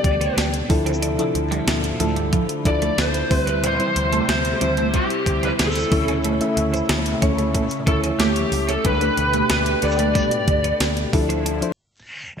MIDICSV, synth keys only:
0, 0, Header, 1, 2, 480
1, 0, Start_track
1, 0, Tempo, 652174
1, 754, Time_signature, 4, 2, 24, 8
1, 8628, End_track
2, 0, Start_track
2, 0, Title_t, "Synth keys"
2, 0, Program_c, 0, 88
2, 0, Control_c, 0, 64, 127
2, 0, Note_on_c, 0, 55, 63
2, 0, Note_on_c, 0, 59, 59
2, 0, Note_on_c, 0, 62, 59
2, 0, Note_on_c, 0, 67, 69
2, 0, Note_on_c, 0, 69, 73
2, 146, Note_off_c, 0, 55, 0
2, 147, Note_off_c, 0, 59, 0
2, 149, Note_off_c, 0, 62, 0
2, 150, Note_off_c, 0, 67, 0
2, 510, Note_on_c, 0, 53, 84
2, 511, Note_on_c, 0, 62, 77
2, 513, Note_on_c, 0, 64, 79
2, 518, Note_off_c, 0, 69, 0
2, 518, Note_on_c, 0, 69, 96
2, 524, Control_c, 0, 64, 0
2, 670, Control_c, 0, 64, 127
2, 800, Note_off_c, 0, 53, 0
2, 800, Note_off_c, 0, 62, 0
2, 801, Note_off_c, 0, 64, 0
2, 804, Note_off_c, 0, 69, 0
2, 871, Note_on_c, 0, 53, 79
2, 873, Note_on_c, 0, 62, 71
2, 875, Note_on_c, 0, 64, 73
2, 880, Note_on_c, 0, 69, 91
2, 1243, Note_off_c, 0, 53, 0
2, 1245, Note_off_c, 0, 62, 0
2, 1246, Note_off_c, 0, 64, 0
2, 1248, Note_off_c, 0, 69, 0
2, 1471, Note_on_c, 0, 53, 79
2, 1473, Note_on_c, 0, 62, 75
2, 1476, Note_on_c, 0, 64, 71
2, 1479, Note_on_c, 0, 69, 87
2, 1769, Note_off_c, 0, 53, 0
2, 1771, Note_off_c, 0, 62, 0
2, 1772, Note_off_c, 0, 64, 0
2, 1773, Note_off_c, 0, 69, 0
2, 1950, Note_on_c, 0, 53, 69
2, 1953, Note_on_c, 0, 62, 64
2, 1957, Note_on_c, 0, 64, 62
2, 1960, Note_on_c, 0, 69, 73
2, 2397, Note_off_c, 0, 53, 0
2, 2399, Note_off_c, 0, 62, 0
2, 2401, Note_off_c, 0, 64, 0
2, 2403, Note_off_c, 0, 69, 0
2, 2430, Note_on_c, 0, 55, 68
2, 2432, Note_on_c, 0, 60, 66
2, 2435, Note_on_c, 0, 64, 69
2, 2438, Note_on_c, 0, 72, 77
2, 2444, Control_c, 0, 64, 0
2, 2569, Control_c, 0, 64, 127
2, 2720, Note_off_c, 0, 55, 0
2, 2721, Note_off_c, 0, 60, 0
2, 2722, Note_off_c, 0, 64, 0
2, 2724, Note_off_c, 0, 72, 0
2, 2788, Note_on_c, 0, 55, 67
2, 2791, Note_on_c, 0, 60, 64
2, 2796, Note_on_c, 0, 64, 64
2, 2799, Note_on_c, 0, 72, 77
2, 3162, Note_off_c, 0, 55, 0
2, 3164, Note_off_c, 0, 60, 0
2, 3166, Note_off_c, 0, 64, 0
2, 3168, Note_off_c, 0, 72, 0
2, 3391, Note_on_c, 0, 55, 67
2, 3393, Note_on_c, 0, 60, 62
2, 3396, Note_on_c, 0, 64, 63
2, 3400, Note_on_c, 0, 72, 77
2, 3987, Note_off_c, 0, 55, 0
2, 3987, Note_off_c, 0, 60, 0
2, 3989, Note_off_c, 0, 64, 0
2, 3991, Note_off_c, 0, 72, 0
2, 4349, Note_on_c, 0, 57, 73
2, 4354, Note_on_c, 0, 61, 69
2, 4356, Note_on_c, 0, 64, 66
2, 4359, Note_on_c, 0, 73, 78
2, 4364, Control_c, 0, 64, 0
2, 4495, Control_c, 0, 64, 127
2, 4639, Note_off_c, 0, 57, 0
2, 4642, Note_off_c, 0, 61, 0
2, 4643, Note_off_c, 0, 64, 0
2, 4644, Note_off_c, 0, 73, 0
2, 4712, Note_on_c, 0, 57, 78
2, 4715, Note_on_c, 0, 61, 72
2, 4718, Note_on_c, 0, 64, 73
2, 4721, Note_on_c, 0, 76, 85
2, 5084, Note_off_c, 0, 57, 0
2, 5086, Note_off_c, 0, 61, 0
2, 5087, Note_off_c, 0, 64, 0
2, 5089, Note_off_c, 0, 76, 0
2, 5311, Note_on_c, 0, 57, 82
2, 5314, Note_on_c, 0, 61, 77
2, 5315, Note_on_c, 0, 64, 72
2, 5318, Note_on_c, 0, 73, 84
2, 5610, Note_off_c, 0, 57, 0
2, 5611, Note_off_c, 0, 61, 0
2, 5611, Note_off_c, 0, 64, 0
2, 5613, Note_off_c, 0, 73, 0
2, 5794, Note_on_c, 0, 57, 67
2, 5797, Note_on_c, 0, 61, 61
2, 5802, Note_on_c, 0, 64, 62
2, 5803, Note_on_c, 0, 73, 79
2, 6239, Note_off_c, 0, 57, 0
2, 6241, Note_off_c, 0, 61, 0
2, 6243, Note_off_c, 0, 64, 0
2, 6244, Note_off_c, 0, 73, 0
2, 6513, Note_on_c, 0, 57, 67
2, 6516, Note_on_c, 0, 62, 63
2, 6518, Note_on_c, 0, 67, 63
2, 6521, Note_on_c, 0, 71, 76
2, 6523, Control_c, 0, 64, 0
2, 6588, Note_off_c, 0, 57, 0
2, 6589, Note_off_c, 0, 62, 0
2, 6590, Note_off_c, 0, 67, 0
2, 6591, Note_off_c, 0, 71, 0
2, 6630, Note_on_c, 0, 57, 65
2, 6633, Note_on_c, 0, 62, 63
2, 6636, Note_on_c, 0, 67, 63
2, 6639, Note_on_c, 0, 71, 75
2, 6669, Control_c, 0, 64, 127
2, 7003, Note_off_c, 0, 57, 0
2, 7005, Note_off_c, 0, 62, 0
2, 7006, Note_off_c, 0, 67, 0
2, 7008, Note_off_c, 0, 71, 0
2, 7232, Note_on_c, 0, 57, 67
2, 7235, Note_on_c, 0, 62, 61
2, 7239, Note_on_c, 0, 67, 61
2, 7240, Note_on_c, 0, 71, 72
2, 7827, Note_off_c, 0, 57, 0
2, 7828, Note_off_c, 0, 62, 0
2, 7831, Note_off_c, 0, 67, 0
2, 7831, Note_off_c, 0, 71, 0
2, 8190, Note_on_c, 0, 53, 84
2, 8193, Note_on_c, 0, 62, 83
2, 8195, Note_on_c, 0, 64, 77
2, 8198, Note_on_c, 0, 69, 92
2, 8203, Control_c, 0, 64, 0
2, 8351, Control_c, 0, 64, 127
2, 8480, Note_off_c, 0, 53, 0
2, 8481, Note_off_c, 0, 62, 0
2, 8482, Note_off_c, 0, 64, 0
2, 8484, Note_off_c, 0, 69, 0
2, 8548, Note_on_c, 0, 53, 82
2, 8550, Note_on_c, 0, 62, 75
2, 8554, Note_on_c, 0, 64, 74
2, 8557, Note_on_c, 0, 72, 84
2, 8628, Note_off_c, 0, 53, 0
2, 8628, Note_off_c, 0, 62, 0
2, 8628, Note_off_c, 0, 64, 0
2, 8628, Note_off_c, 0, 72, 0
2, 8628, End_track
0, 0, End_of_file